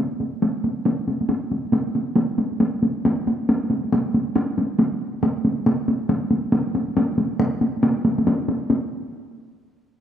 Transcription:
0.12 taiko high soft
0.20 taiko high soft
0.33 taiko high soft
0.42 taiko high medium
0.55 taiko high soft
0.64 taiko high soft
0.77 taiko high soft
0.86 taiko high medium
0.99 taiko high soft
1.08 taiko high medium
1.21 taiko high soft
1.29 taiko high medium
1.43 taiko high soft
1.51 taiko high soft
1.65 taiko high soft
1.73 taiko high medium
1.86 taiko high soft
1.95 taiko high medium
2.08 taiko high soft
2.16 taiko high medium
2.30 taiko high soft
2.38 taiko high medium
2.52 taiko high soft
2.60 taiko high medium
2.74 taiko high soft
2.83 taiko high medium
3.05 taiko high medium
3.19 taiko high soft
3.27 taiko high medium
3.40 taiko high soft
3.49 taiko high medium
3.62 taiko high soft
3.71 taiko high medium
3.84 taiko high soft
3.92 taiko high medium
4.06 taiko high soft
4.14 taiko high medium
4.28 taiko high soft
4.36 taiko high medium
4.50 taiko high soft
4.58 taiko high medium
4.79 taiko high medium
4.92 taiko high soft
5.14 taiko high soft
5.23 taiko high medium
5.36 taiko high soft
5.45 taiko high medium
5.58 taiko high soft
5.66 taiko high medium
5.80 taiko high soft
5.88 taiko high medium
6.01 taiko high soft
6.09 taiko high medium
6.22 taiko high soft
6.31 taiko high medium
6.52 taiko high medium
6.66 taiko high soft
6.75 taiko high medium
6.88 taiko high soft
6.97 taiko high medium
7.09 taiko high soft
7.18 taiko high medium
7.31 taiko high soft
7.40 taiko high medium
7.53 taiko high soft
7.61 taiko high medium
7.75 taiko high soft
7.83 taiko high medium
7.96 taiko high soft
8.05 taiko high medium
8.18 taiko high medium
8.27 taiko high medium
8.40 taiko high soft
8.49 taiko high medium
8.62 taiko high soft
8.70 taiko high medium

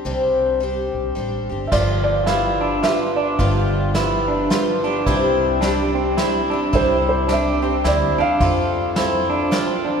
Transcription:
0.05 0.90 C2 medium
0.05 0.61 C3 medium
0.05 0.59 G3 medium
0.05 0.60 C4 medium
0.05 0.62 D4 medium
0.05 0.62 G4 medium
0.60 1.14 G3 soft
0.60 1.15 C4 soft
0.60 1.17 D4 medium
0.60 1.17 G4 medium
0.94 1.14 B1 medium
1.15 1.47 A1 medium
1.15 1.49 G3 soft
1.15 1.50 C4 soft
1.15 1.50 D4 soft
1.15 1.48 G4 medium
1.50 1.70 G1 medium
1.50 1.73 C4 soft
1.50 1.73 D4 soft
1.50 1.72 G4 soft
1.67 1.73 E5 soft
1.72 2.80 G1 medium
1.72 2.28 G2 medium
1.72 2.28 D3 medium
1.72 2.26 F3 medium
1.72 2.27 B3 medium
1.72 2.26 F4 medium
1.72 2.28 F4 medium
1.72 2.29 G4 medium
1.72 2.02 D5 medium
1.72 kick medium
1.72 crash medium
2.04 2.25 D5 medium
2.26 2.82 F3 soft
2.26 2.83 B3 medium
2.26 2.60 E4 medium
2.26 2.84 F4 medium
2.26 2.86 G4 medium
2.26 2.85 F5 medium
2.26 snare medium
2.26 ride soft
2.61 2.83 D4 medium
2.83 3.39 F3 soft
2.83 3.38 B3 medium
2.83 3.16 F4 medium
2.83 3.39 F4 medium
2.83 3.40 G4 medium
2.83 2.91 E5 medium
2.83 snare medium
2.83 ride soft
3.16 3.39 D4 medium
3.16 3.68 D5 medium
3.39 4.47 G1 loud
3.39 3.95 G2 medium
3.39 3.95 D3 medium
3.39 3.93 F3 medium
3.39 3.95 B3 medium
3.39 3.94 F4 medium
3.39 3.95 F4 medium
3.39 3.97 G4 medium
3.39 kick medium
3.39 ride soft
3.94 4.49 F3 soft
3.94 4.50 B3 medium
3.94 4.28 E4 medium
3.94 4.51 F4 medium
3.94 4.53 G4 medium
3.94 snare medium
3.94 ride soft
4.28 4.50 D4 medium
4.50 4.84 F3 medium
4.50 4.85 B3 medium
4.50 4.84 F4 medium
4.50 4.83 G4 medium
4.50 snare medium
4.50 ride soft
4.84 5.07 F3 soft
4.84 5.07 B3 soft
4.84 5.06 D4 medium
4.84 5.07 F4 soft
4.84 5.07 G4 soft
5.06 6.14 C2 medium
5.06 5.62 C3 medium
5.06 5.60 G3 medium
5.06 5.62 C4 medium
5.06 5.62 D4 medium
5.06 5.61 E4 medium
5.06 5.63 G4 medium
5.06 kick medium
5.06 ride soft
5.61 6.17 G3 medium
5.61 6.19 C4 medium
5.61 5.94 D4 medium
5.61 6.18 D4 medium
5.61 6.19 G4 medium
5.61 snare medium
5.61 ride soft
5.95 6.17 C4 medium
6.17 6.52 G3 medium
6.17 6.52 C4 soft
6.17 6.52 D4 medium
6.17 6.51 E4 medium
6.17 6.50 G4 medium
6.17 snare medium
6.17 ride soft
6.50 6.73 D4 medium
6.50 6.73 D4 soft
6.50 6.74 G4 soft
6.55 6.73 C4 soft
6.73 7.81 C2 medium
6.73 7.29 C3 medium
6.73 7.27 G3 medium
6.73 7.29 C4 medium
6.73 7.29 D4 medium
6.73 7.28 E4 medium
6.73 7.30 G4 medium
6.73 7.06 C5 medium
6.73 kick medium
6.73 ride soft
7.09 7.29 C5 medium
7.28 7.63 G3 medium
7.28 7.63 C4 medium
7.28 7.62 D4 medium
7.28 7.63 D4 medium
7.28 7.61 G4 medium
7.28 snare medium
7.28 ride soft
7.33 7.83 E5 medium
7.62 7.85 C4 medium
7.62 7.84 C4 soft
7.62 7.85 D4 soft
7.62 7.85 G4 soft
7.84 8.15 D2 medium
7.84 8.18 G3 soft
7.84 8.19 C4 medium
7.84 8.19 D4 soft
7.84 8.18 E4 medium
7.84 8.17 G4 medium
7.84 8.21 D5 medium
7.84 snare medium
7.84 ride soft
8.18 8.39 E2 medium
8.18 8.41 C4 soft
8.18 8.41 D4 medium
8.18 8.42 D4 soft
8.18 8.41 G4 soft
8.18 8.72 F5 medium
8.40 9.49 F2 medium
8.40 8.95 F3 medium
8.40 8.97 C4 medium
8.40 8.96 F4 medium
8.40 8.97 F4 medium
8.40 8.98 A4 medium
8.40 kick medium
8.40 ride soft
8.96 9.50 F3 medium
8.96 9.52 C4 medium
8.96 9.30 E4 medium
8.96 9.53 F4 medium
8.96 9.54 A4 medium
8.96 snare medium
8.96 ride soft
9.30 9.52 D4 medium
9.51 10.00 F3 medium
9.51 10.00 C4 medium
9.51 9.85 F4 medium
9.51 10.00 F4 medium
9.51 10.00 A4 medium
9.51 snare medium
9.51 ride soft
9.85 10.00 D4 medium

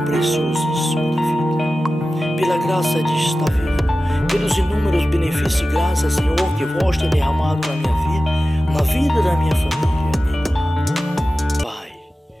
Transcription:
0.00 0.10 D3 medium
0.00 0.13 D3 medium
0.00 0.14 D3 medium
0.00 3.43 F3 medium
0.00 0.10 A3 medium
0.00 0.14 A3 soft
0.00 0.13 F4 medium
0.00 3.43 F4 medium
0.00 0.14 A4 medium
0.00 0.14 D5 medium
0.00 0.14 A5 medium
0.00 downlifter medium
0.13 3.42 D#3 medium
0.13 3.44 D#3 medium
0.13 0.75 D#3 medium
0.13 3.43 A#3 medium
0.13 3.44 A#3 medium
0.13 3.43 F4 medium
0.13 3.43 A#4 medium
0.34 0.96 D#5 medium
0.55 1.17 A#5 medium
0.76 1.37 D#3 medium
0.97 1.58 D#5 medium
1.18 2.42 A#5 medium
1.39 2.00 D#3 medium
1.59 2.21 D#5 medium
2.01 2.63 D#3 medium
2.22 2.83 D#5 medium
2.43 3.04 A#5 medium
2.64 3.24 D#3 medium
2.85 3.47 D#5 medium
3.05 3.47 A#5 medium
3.26 3.47 D#3 medium
3.47 3.69 D2 loud
3.47 4.09 D3 medium
3.47 kick loud
3.47 impact medium
3.67 3.78 C2 loud
3.67 4.29 D5 medium
3.79 4.22 F2 loud
3.79 kick medium
3.89 4.50 A5 medium
4.10 4.71 D3 medium
4.20 4.50 F3 loud
4.30 4.92 D5 medium
4.30 clap loud
4.51 5.26 D2 loud
4.51 5.75 A5 medium
4.51 kick medium
4.72 5.33 D3 medium
4.93 5.54 D5 medium
5.25 5.36 F3 loud
5.34 5.45 D2 loud
5.34 5.96 D3 medium
5.45 6.15 D2 loud
5.45 kick loud
5.55 6.17 D5 medium
5.76 6.37 A5 medium
5.97 6.59 D3 medium
6.18 6.51 D2 loud
6.18 6.80 D5 medium
6.18 kick medium
6.39 6.80 A5 medium
6.39 clap loud
6.50 6.59 A2 loud
6.60 6.81 D3 medium
6.80 7.11 D#2 loud
6.80 7.42 D#3 medium
6.80 kick loud
7.01 7.62 D#5 medium
7.12 7.44 D#2 loud
7.12 kick medium
7.22 7.83 A#5 medium
7.43 7.53 G2 loud
7.43 8.04 D#3 medium
7.64 8.25 D#5 medium
7.64 clap loud
7.84 8.75 D#2 loud
7.84 9.08 A#5 medium
7.84 kick medium
8.05 8.66 D#3 medium
8.26 8.87 D#5 medium
8.68 9.30 D#3 medium
8.79 9.48 D#2 loud
8.79 kick medium
8.88 9.50 D#5 medium
9.10 9.71 A#5 medium
9.31 9.91 D#3 medium
9.51 9.73 D#2 loud
9.51 10.14 D#5 medium
9.51 kick medium
9.72 9.82 D#3 loud
9.72 10.14 A#5 medium
9.72 clap loud
9.83 10.12 D#2 loud
9.83 kick loud
9.92 10.13 D#3 medium
10.14 10.36 D2 loud
10.14 10.75 D3 medium
10.14 kick loud
10.14 closed hi-hat medium
10.34 10.45 C2 loud
10.34 10.95 D5 medium
10.45 10.89 F2 loud
10.45 kick medium
10.45 closed hi-hat medium
10.55 11.16 A5 medium
10.76 11.37 D3 medium
10.87 11.16 F3 medium
10.87 closed hi-hat medium
10.96 11.58 D5 medium
10.96 clap loud
11.17 11.64 D2 loud
11.17 11.64 A5 medium
11.17 kick medium
11.17 closed hi-hat medium
11.39 11.64 D3 medium
11.39 closed hi-hat medium
11.50 closed hi-hat medium
11.55 closed hi-hat medium
11.59 11.64 D5 medium
11.59 closed hi-hat soft

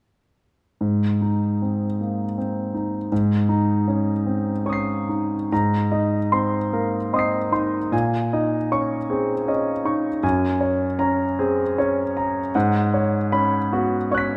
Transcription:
0.81 3.07 G#2 soft
1.22 1.85 D#4 soft
1.62 2.23 C4 soft
2.01 2.38 A#3 soft
2.38 2.97 C4 soft
2.74 3.11 D#4 soft
3.12 5.48 G#2 soft
3.49 4.10 D#4 soft
3.88 4.50 C#4 soft
4.26 4.66 C4 soft
4.66 5.35 C#4 soft
4.66 5.47 C#6 soft
4.66 5.49 D#6 soft
4.73 5.51 C7 soft
5.09 5.51 D#4 soft
5.52 7.89 G#2 soft
5.52 6.17 A#5 soft
5.92 6.57 D#4 soft
5.92 6.57 D#5 soft
6.32 6.97 C4 soft
6.32 6.97 C6 soft
6.73 7.13 A#3 soft
6.73 7.37 A#4 soft
7.13 7.77 C4 soft
7.13 7.77 D#5 soft
7.13 7.51 C6 soft
7.13 7.90 D#6 soft
7.19 7.91 C7 soft
7.52 7.92 D#4 soft
7.52 7.92 C6 soft
7.92 10.19 A#2 soft
7.92 8.56 G#5 soft
8.33 8.96 D#4 soft
8.33 8.96 D#5 soft
8.72 9.33 C#4 soft
8.72 9.33 C#6 soft
9.10 9.48 C4 soft
9.10 9.70 G#4 soft
9.48 10.08 C#4 soft
9.48 10.08 D#5 soft
9.85 10.23 D#4 soft
9.85 10.23 C#6 soft
10.23 12.51 F#2 soft
10.23 10.84 G#5 soft
10.61 11.23 C#5 soft
10.99 11.62 C#4 soft
10.99 11.62 A#5 soft
11.39 11.78 C4 soft
11.39 12.02 G#4 soft
11.78 12.40 C#4 soft
11.78 12.40 C#5 soft
12.17 12.55 A#5 soft
12.55 14.37 G#2 soft
12.55 13.17 F#5 soft
12.94 13.57 C#5 soft
13.32 13.96 C#4 soft
13.32 13.96 B5 soft
13.73 14.11 B3 soft
13.73 14.34 F#4 soft
14.11 14.37 C#4 soft
14.11 14.37 C#5 soft
14.11 14.37 C#6 soft
14.11 14.37 F#6 soft
14.18 14.37 B6 soft

